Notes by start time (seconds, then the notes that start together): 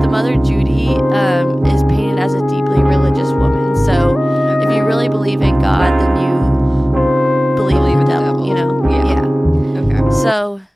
Already playing: C#3 C4 D#4 F4
0.34 C2
0.86 C#3 C4 D#4 G4 C5
0.96 G#4
1.61 C#2 C#3 C4 D#4 G#4
1.97 A4
2.02 A#4
2.40 G#4
2.76 C#2 C#3 C4 D#4 G4
2.85 G#4
3.17 A#4
3.38 C2
3.76 G#1
3.89 C#3 C4 D#4 F4 C5
4.16 D#5
4.65 C#3 C4 D#4 G4
4.75 G#4
5.41 C2 C#3 C4 D#4 F4
5.79 C#2 C#3 C4 D#4 F4
6.41 C2
6.92 C#3 C4 D#4 F4 C5
7.68 C#2 C#3 C4 D#4 F4 G#4
7.93 C#3
8.48 A#4
8.81 C#2 C#3 C4 D#4 G4
8.86 G4 G#4
8.93 G#4
9.45 D#2
9.60 muted fingered electric bass stroke
9.83 G#1
9.96 C#3 C4 D#4 E4 C5
10.06 F4